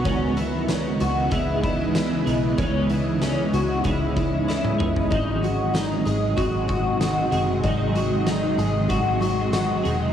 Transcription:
Already playing: B3
0.02 C#2 C#3 E3 G#3 C#4 D#5, kick, closed hi-hat
0.06 B3 D#4 G#4
0.36 E4, closed hi-hat
0.69 C#4, snare, closed hi-hat, tambourine
1.00 C#2 F#4, closed hi-hat
1.30 C#2 G#3 B3 D#4 E4, kick, closed hi-hat
1.34 G#4
1.63 E4, kick, closed hi-hat
1.95 E4, snare, closed hi-hat, tambourine
2.26 B1 G#3 B3 D#4 G#4, closed hi-hat
2.57 C#2 C#3 E3 G#3 C#4, kick, closed hi-hat
2.61 B3 D#4 G#4
2.90 E4, closed hi-hat
3.21 C#4, snare, closed hi-hat, tambourine
3.53 C#2 F#4, closed hi-hat
3.84 C#2 G#3 B3 D#4 E4, kick, closed hi-hat
3.88 G#4
4.16 E4, kick, closed hi-hat
4.48 E4, snare
4.65 high tom
4.78 F#1 B3 D#4 G#4, mid tom
4.82 G#3
4.96 floor tom
5.10 G#1 G#2 C3 D#3 F#3 D#4, kick, closed hi-hat
5.14 C4 F#4 G#4
5.43 F#4, closed hi-hat
5.74 D#4, snare, closed hi-hat, tambourine
6.05 G#1 G#4, closed hi-hat
6.36 G#1 F#3 C4 F#4, kick, closed hi-hat
6.41 G#4
6.68 F#4, kick, closed hi-hat
7.01 F#4, snare, closed hi-hat, tambourine
7.31 F#1 F#3 C4 F#4 G#4, closed hi-hat
7.63 G#1 G#2 D#3 F#3 D#4, kick, closed hi-hat
7.67 C4 F#4 G#4
7.95 F#4, closed hi-hat
8.26 D#4, snare, closed hi-hat, tambourine
8.58 G#1 G#4, closed hi-hat
8.89 G#1 F#3 C4 F#4, kick, closed hi-hat
8.94 G#4
9.21 F#4, closed hi-hat
9.53 F#4, snare, closed hi-hat, tambourine
9.83 E1 F#3 C4 F#4 G#4, closed hi-hat

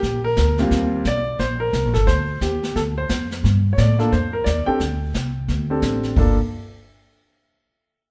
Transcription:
Already playing: G4
0.03 A#1, brush sweep, kick, snare
0.24 A#4
0.36 D2, kick, snare, hi-hat pedal
0.58 D#2 G3 A#3 C4 F4, snare
0.71 D#2, brush sweep, kick, snare
1.05 B1 D5, kick, snare, hi-hat pedal
1.39 A#1 C5, brush sweep, kick, snare
1.60 A#4
1.73 C2, kick, snare, hi-hat pedal
1.85 A#1
1.94 G1 A4, snare
2.07 D2 C5, brush sweep, kick, snare
2.41 D#2 G4, kick, snare, hi-hat pedal
2.63 snare
2.75 D2 A4, brush sweep, kick, snare
2.98 C5
3.09 F2, kick, snare, hi-hat pedal
3.31 snare
3.44 G2, brush sweep, kick, snare
3.73 C#5
3.78 A2 D5, kick, snare, hi-hat pedal
3.99 A#3 D4 F4 A4, snare
4.12 F2 C5, brush sweep, kick, snare
4.33 A#4
4.44 D#2 D5, kick, snare, hi-hat pedal
4.66 C4 D4 G4 A4 G5, muted upright bass stroke
4.80 D2, brush sweep, kick, snare
5.14 C2, kick, snare, hi-hat pedal
5.48 D2, brush sweep, kick, snare
5.70 C4 D4 G4 A4
5.82 A1, kick, snare, hi-hat pedal
6.03 snare
6.16 G1 A#3 D4 F4 A4, kick, open hi-hat

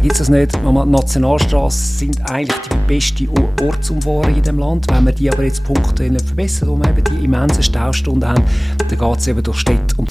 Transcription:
Already playing: A#1
0.10 cross-stick, closed hi-hat
0.53 A#1, kick, closed hi-hat
0.97 closed hi-hat
1.19 C#2
1.41 A#1, kick
1.84 closed hi-hat
1.99 closed hi-hat
2.13 closed hi-hat
2.28 closed hi-hat
2.50 snare
2.71 G#1, kick, closed hi-hat
3.36 G1, kick
3.58 cross-stick, closed hi-hat
4.01 closed hi-hat
4.23 G#1, kick
4.46 closed hi-hat
4.67 C2
4.89 G#1, kick
5.32 cross-stick, closed hi-hat
5.54 G1
5.75 C#2, kick, closed hi-hat
6.19 closed hi-hat
6.63 C#2
6.84 C#2, kick
7.06 cross-stick, closed hi-hat
7.49 C#2, kick, closed hi-hat
7.93 closed hi-hat
8.36 C#2, kick
8.79 cross-stick, closed hi-hat
9.23 closed hi-hat
9.67 F1, kick, closed hi-hat

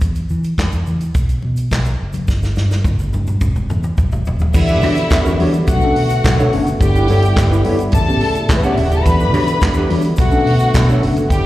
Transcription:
0.01 E2, kick, closed hi-hat, muted conga, shaker
0.15 closed hi-hat, shaker
0.29 E3, shaker
0.44 closed hi-hat, shaker
0.58 E2, kick, snare, clap, closed hi-hat, high conga, shaker
0.72 E2, closed hi-hat, shaker
0.86 E3, muted conga, low conga, shaker
1.01 closed hi-hat, shaker
1.14 B1, kick, closed hi-hat, shaker
1.29 closed hi-hat, shaker
1.42 B2, muted conga
1.56 closed hi-hat, shaker
1.71 B1, kick, snare, clap, closed hi-hat, high conga, shaker
1.85 closed hi-hat, shaker
2.01 F#1
2.13 closed hi-hat, high conga, shaker
2.28 G1, kick, snare, muted conga, shaker
2.42 snare, shaker
2.56 G2, snare, shaker
2.71 snare, shaker
2.84 G1, kick, high tom, high conga, shaker
2.99 G1, high tom, shaker
3.13 G2, high tom, low conga, shaker
3.27 mid tom, shaker
3.41 E1, kick, mid tom, low conga, shaker
3.56 mid tom, shaker
3.70 E2, mid tom, muted conga, low conga, shaker
3.83 mid tom, shaker
3.97 E1, kick, mid tom, high conga, shaker
4.12 floor tom, high conga, shaker
4.25 D#1, floor tom, shaker
4.39 floor tom, high conga, shaker
4.54 E2 D3 E3 G3 B3 E4 E5, muted clean electric guitar stroke, kick, crash, shaker
4.68 D4 G4 B4, shaker
4.81 E3 D4 F#4 G4, open hi-hat, shaker
4.86 C#5
4.95 muted clean electric guitar stroke, closed hi-hat, shaker
5.10 E2 D4 F#4, kick, snare, clap, closed hi-hat, shaker
5.25 E3 D4 G4 B4, shaker
5.39 E3 G3 D4 F#4 G4 C#5, open hi-hat
5.54 closed hi-hat, shaker
5.67 B1 B2 F#3 A3 F#4 F#5, muted clean electric guitar stroke, kick, closed hi-hat, shaker
5.81 C#4 D4 A4, muted clean electric guitar stroke, shaker
5.96 B2, open hi-hat
6.10 muted clean electric guitar stroke, closed hi-hat, shaker
6.24 B2 F#3, kick, snare, clap, closed hi-hat, shaker
6.39 D4 A4 C#5, shaker
6.53 F#1 C#4 D4 A4, muted clean electric guitar stroke, open hi-hat
6.67 D4 A4, muted clean electric guitar stroke, closed hi-hat, shaker
6.80 G1 G2 D3 G3 E4 G4 G5, muted clean electric guitar stroke, kick, closed hi-hat, shaker
6.95 E4 G4 B4, shaker
7.08 G2 E4 G4 A4 C#5, open hi-hat, shaker
7.22 muted clean electric guitar stroke, closed hi-hat, shaker
7.36 G1 E4 A4, muted clean electric guitar stroke, kick, snare, clap, closed hi-hat, shaker
7.51 G2 D3 E4 G4 B4, shaker
7.64 G2 B3 E4 G4 A4 C#5, open hi-hat
7.79 muted clean electric guitar stroke, closed hi-hat, shaker
7.92 A1 A2 C#3 E3 A3 A4 A5, muted clean electric guitar stroke, kick, closed hi-hat, shaker
8.08 B3 C#4 G4, muted clean electric guitar stroke, shaker
8.21 A2 C#4 G4, open hi-hat
8.35 muted clean electric guitar stroke, closed hi-hat, shaker
8.49 A2 E3, muted clean electric guitar stroke, kick, snare, clap, closed hi-hat, shaker
8.56 B3 B4
8.62 B3 C#4 G4 C#5 F#5, shaker
8.69 D4 D5
8.77 D#1 C#4 E4 G4 E5, open hi-hat
8.83 F#4 F#5
8.91 G4 G5, muted clean electric guitar stroke, closed hi-hat, shaker
8.96 A4 A5
9.04 E2 D3 E3 B3 B4 B5, muted clean electric guitar stroke, kick, closed hi-hat, shaker
9.20 D4 G4 B4, shaker
9.33 E3 D4 F#4 G4 C#5, open hi-hat, shaker
9.47 muted clean electric guitar stroke, closed hi-hat, shaker
9.61 E2 D4 F#4, muted clean electric guitar stroke, kick, snare, clap, closed hi-hat, shaker
9.74 E3 D4 G4 B4, shaker
9.89 E3 G3 D4 F#4 G4 C#5, open hi-hat
10.01 muted clean electric guitar stroke, closed hi-hat, shaker
10.16 B1 B2 D3 F#3 A3 F#4 F#5, muted clean electric guitar stroke, kick, closed hi-hat, shaker
10.31 C#4 D4 A4, muted clean electric guitar stroke, shaker
10.45 B2 D4 A4, open hi-hat
10.59 muted clean electric guitar stroke, closed hi-hat, shaker
10.73 B2 F#3, muted clean electric guitar stroke, kick, snare, clap, closed hi-hat, shaker
10.89 D4 A4 C#5, shaker
11.02 F#1 C#4 D4 A4, muted clean electric guitar stroke, open hi-hat
11.16 D4 A4, muted clean electric guitar stroke, closed hi-hat, shaker
11.29 G1 G2 D3 G3 E4 G4 G5, kick, closed hi-hat, shaker
11.33 muted clean electric guitar stroke

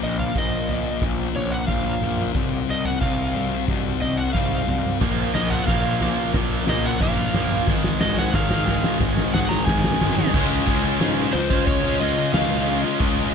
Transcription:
Already playing: C#3 A#3 F4
0.03 A#1 A#2 F3 A#3 D#5
0.19 F5, floor tom
0.35 A#1 A#2 F3 A#3 D#5, kick, snare
0.69 A#2 F3 A#3 A#4, floor tom
1.02 A#1 A#2 F3 A#3 F4, kick, snare, floor tom
1.35 A#1 A#2 F3 A#3 C#5, floor tom
1.52 F#5
1.67 A#1 A#2 F3 A#3 F4 F5, kick, snare, mid tom
2.01 A#1 A#2 F3 A#3 A#4, floor tom, mid tom
2.18 mid tom
2.34 C2 C3 D#3 G3 C4 F#4, kick, snare, floor tom
2.69 C2 C3 G3 C4 D#5
2.85 F#5, floor tom
3.01 C2 C3 G3 C4 F5, kick, snare
3.35 C3 G3 C4 F#4, floor tom
3.68 C2 C3 G3 C4 D#4, kick, snare, floor tom, mid tom
4.02 C2 C3 G3 C4 D#5, floor tom
4.17 F#5
4.33 C2 C3 G3 C4 D#4 F5, kick, snare, mid tom
4.68 C2 C3 G3 C4 F#4, floor tom, mid tom
4.85 mid tom
5.01 A#1 A#2 F3 A#3 C#4 A#4, kick, snare, floor tom, crash
5.33 A#1 A#2 F3 A#3 D#5, snare
5.50 F#5, floor tom
5.67 A#1 A#2 F3 A#3 F5, kick, snare
6.00 A#2 F3 A#3 F4, snare, floor tom
6.33 A#1 A#2 F3 A#3 C#4, kick, snare, floor tom
6.67 A#1 A#2 F3 A#3 D#5, snare, floor tom
6.86 F#5
7.00 A#1 A#2 F3 A#3 C#4 F5, kick, snare, mid tom
7.34 A#1 A#2 F3 A#3 F4, snare, floor tom, mid tom
7.51 mid tom
7.67 G#1 G#2 D#3 G#3 C4 G#4, kick, snare, floor tom
7.84 snare
8.00 G#1 G#2 D#3 G#3 D#5, snare
8.18 F#5, snare, floor tom
8.34 G#1 G#2 D#3 G#3 F5, kick, snare
8.50 snare
8.66 G#2 D#3 G#3 G#4, snare, floor tom
8.84 snare
8.99 G#1 G#2 D#3 G#3 D#4, kick, snare, floor tom, mid tom
9.17 snare
9.32 G#1 G#2 D#3 G#3 F#5, snare, floor tom
9.49 A#5, snare
9.65 G#1 G#2 D#3 G#3 D#4 G#5, kick, snare, mid tom
9.84 snare
9.93 snare
10.00 G#1 G#2 D#3 G#3 G#4, snare, floor tom, mid tom
10.09 snare
10.18 snare, mid tom
10.26 snare
10.33 C#2 C#3 G#3 C#4 F4 D#5, kick, crash
10.66 C#2 C#3 G#3 C#4 F4, kick, open hi-hat
10.84 G#3 C#4 F4
10.99 G#2 C#3 G#3 C#4 F4 G#4, snare, open hi-hat
11.18 G#3 C#4 F4
11.32 C#2 C#3 G#3 C#4 F4 C5, muted distorted electric guitar stroke, open hi-hat
11.50 G#3 C#4 F4, muted distorted electric guitar stroke, kick
11.67 C#2 G#4 C#5, kick, open hi-hat
11.83 G#3 C#4 F4
12.00 C#3 G#3 C#4 F4 D#5, open hi-hat
12.18 muted distorted electric guitar stroke
12.33 C#2 C#3 G#3 C#4 F4 D#5 F5, snare, open hi-hat
12.67 C#3 G#3 C#4 F4 G#4, open hi-hat
12.84 G#3 C#4 F4
13.00 C#2 C#3 G#3 C#4 F4, kick, open hi-hat

